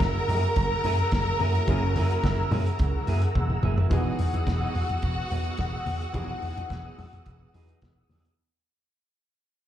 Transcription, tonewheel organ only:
Already playing: G#4 F#5 A#5 E6
3.92 G#4 F#5 D#6 E6

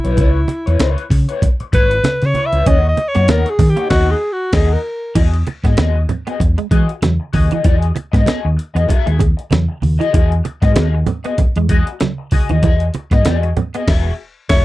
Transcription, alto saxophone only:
0.00 E4
1.74 B4
2.25 C#5
2.46 E5
2.67 D#5
2.88 D#5
3.08 C#5
3.30 A#4
3.50 G#4
3.69 G4
3.90 F#4
4.11 G#4
4.32 F#4
4.54 G#4
4.74 A#4
14.49 C#5

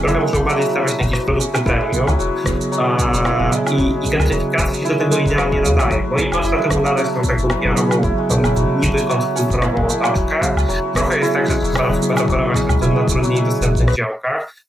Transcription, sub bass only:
0.06 F#1
0.33 F#1
1.01 F#1
1.27 F#1
1.66 E1
2.08 C#2
2.19 E1
2.46 E1
3.13 E1
3.40 E1
3.78 E1
4.19 C#2
4.31 E1
4.58 E1
5.25 E1
5.64 E2
5.79 G#1
5.91 F#1
6.32 E1
6.43 F#1
6.70 F#1
7.38 F#1
7.64 F#1
8.03 F#1
8.44 E1
8.56 F#1
8.83 F#1
9.50 F#1
9.77 F#1
10.16 E1
10.56 C#2
10.69 E1
10.95 E1
11.62 E1
11.89 E1
12.28 E1
12.69 C#2
12.81 E1
13.07 E1
13.61 E1
13.75 B1

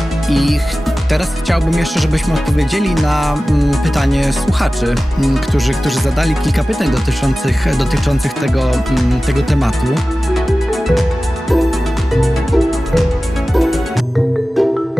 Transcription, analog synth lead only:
Already playing: E5
0.48 E5
1.48 G#5
2.23 G#5
2.98 G#5
4.48 D#5
5.48 G#5
6.23 G#5
6.98 G#5
8.48 E5
9.48 A5
10.23 G#5
10.98 A5
12.48 E5
13.48 F#5

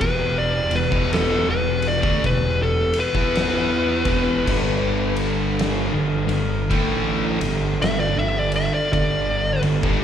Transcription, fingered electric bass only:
0.01 E1
0.71 E1
0.92 E1
1.47 E1
2.03 D2
2.24 E1
3.15 E2
4.05 E1
4.48 G1
5.93 G1
6.28 G1
6.70 A1
7.39 G1
7.82 G1
8.16 G1
8.93 G1
9.62 G1
9.83 G1

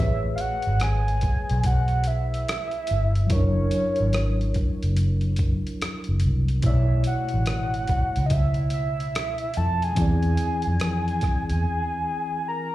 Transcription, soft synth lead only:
0.00 E5
0.35 F5
0.41 F#5
0.83 G#5
1.66 F#5
2.07 E5
3.32 C#5
6.66 E5
7.07 F#5
8.26 D#5
8.32 E5
8.73 E5
9.57 A5
9.84 G#5
12.48 A#5

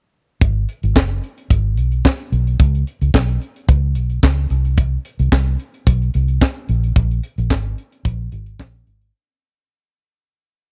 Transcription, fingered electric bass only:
0.42 G#1
0.84 G#1
0.96 F#1
1.51 G#1
1.78 B1
2.32 B1
2.60 C#2
3.02 C#2
3.14 B1
3.69 C#2
3.96 B1
4.23 C#2
4.50 C2
5.20 C2
5.32 C2
5.87 B1
6.15 C2
6.69 A#1
6.96 A#1
7.38 A#1
8.05 A#1
8.32 G#1
8.59 A#1
8.87 G#1

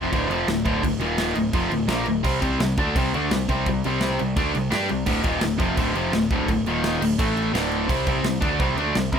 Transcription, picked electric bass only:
Already playing: F1
0.13 D1
0.29 F1
0.47 D1
0.66 D1
0.83 D1
1.00 D#1
1.36 D1
1.53 F1
1.70 D1
1.88 A#1
2.07 D1
2.24 C2
2.43 C2
2.59 C2
2.78 D2
2.96 C2
3.14 D2
3.31 C2
3.48 C2
3.67 C2
3.86 C2
4.21 C2
4.36 D2
4.55 C2
4.73 G2
4.92 C2
5.06 D1
5.24 D#1
5.43 D1
5.60 F1
5.77 D1
5.95 F1
6.13 D1
6.30 D1
6.48 D1
6.64 D#1
7.00 D1
7.19 A1
7.53 D1
7.89 C2
8.07 C2
8.23 C2
8.41 D2
8.60 C2
8.75 D2
8.95 C2
9.12 C2

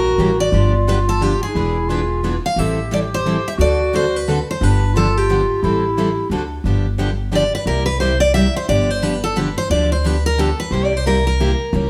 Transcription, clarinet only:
Already playing: F#4
0.53 F4
1.48 D#4
1.54 E4
1.88 F4
2.57 G4
3.58 F#4
4.61 D4
4.94 F4
5.63 E4
6.30 D4

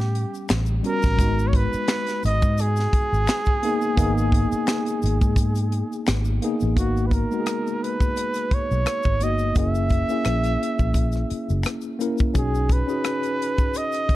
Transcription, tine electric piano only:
Already playing: G3 B3 C#4 F#5
0.83 G3 B3 C#4 F#4
1.19 G#3 B3 D#4 F#4
3.63 A#3 B3 D#4 G#4
3.97 A#3 B3 D#4 G#4
6.42 A#3 B3 D#4 G#4
6.76 A#3 B3 D#4 F#4
7.31 G#3 B3 D#4 F#4
7.40 G#4
9.21 A#3 B3 D#4 F#4
9.55 A#3 C#4 E4 G#4
10.09 A#3 C#4 E4 G#4
11.99 A#3 C#4 E4 A#4
12.34 C#4 D#4 F#4 G#4
12.87 C#4 D#4 F#4 G#4

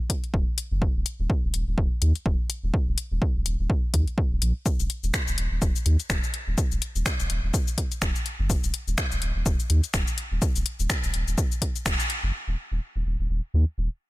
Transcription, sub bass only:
0.34 D#1
0.72 F#1
0.96 D#1
1.20 D#1
1.44 D#1
1.54 D#1
1.68 D#1
1.78 D#1
2.02 D#2
2.26 D#1
2.64 D#1
2.88 D#1
3.12 D#1
3.35 D#1
3.46 D#1
3.60 D#1
3.94 D#2
4.32 D#1
4.42 A#1
4.80 D#1
5.04 D#1
5.28 D#1
5.38 D#1
5.52 D#1
5.62 D#1
5.86 D#2
6.10 D#1
6.48 D#1
6.72 D#1
6.96 D#1
7.20 D#1
7.30 D#1
7.44 D#1
8.02 D#1
8.40 F#1
8.64 D#1
8.88 D#1
9.12 D#1
9.22 D#1
9.36 D#1
9.46 D#1
9.70 D#2
9.94 D#1
10.32 D#1
10.56 D#1
10.80 D#1
11.04 D#1
11.14 D#1
11.28 D#1
11.86 D#1
12.24 F#1
12.48 D#1
12.72 D#1
12.96 D#1
13.06 D#1
13.20 D#1
13.30 D#1
13.54 D#2
13.78 D#1

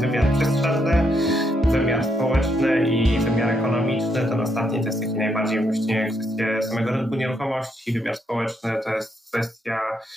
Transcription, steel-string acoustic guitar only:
Already playing: D3 A3 B3 F#4
0.21 C#3 E3 G#3 C#4 E4
0.92 E3 G#3 C#4 E4
1.27 G#3 C#4 E4
1.63 E3 G#3 C#4 E4
1.98 G#3 C#4 E4
2.33 E3 G#3 C#4 E4
2.98 A2
3.05 E3
3.10 A3
3.15 C#4
3.20 E4

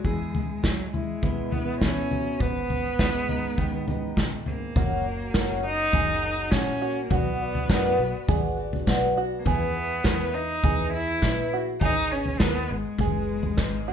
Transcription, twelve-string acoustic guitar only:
4.76 F#2 C#3 F#3 A#3 C#4 F#4
5.06 F#3 A#3 C#4 F#4
5.34 F#2 C#3 F#3 A#3 C#4 F#4
5.65 F#3 A#3 F#4
5.93 F#3 A#3 C#4 F#4
6.23 F#3 A#3 C#4 F#4
6.52 F#2 C#3 F#3 A#3 C#4 F#4
6.82 F#3 A#3 C#4 F#4
7.10 B2 F#3 B3 D4 F#4
7.41 B3 D4 F#4
7.69 B2 F#3 B3 D4 F#4
7.99 B3 D4 F#4
8.28 F#3 B3 D4 F#4
8.57 B3 D4 F#4
8.86 B2 F#3 B3 D4 F#4
9.16 B3 D4 F#4
9.45 E3 B3 E4 G#4
9.75 B3 E4 G#4
10.06 E3 B3 E4 G#4
10.35 B3 E4 G#4
10.64 E3 B3 E4 G#4
10.94 B3 E4 G#4
11.23 E3 B3 E4 G#4
11.53 B3 G#4
11.82 G#2 D#3 G#3 B3 D#4 G#4
12.11 G#3 B3 D#4 G#4
12.40 G#2 D#3 G#3 B3 D#4 G#4
12.70 G#3 B3 D#4 G#4
13.00 G#3 B3 D#4 G#4
13.28 G#3 B3 D#4 G#4
13.59 G#2 D#3 G#3 B3 D#4 G#4
13.88 D#4 G#4

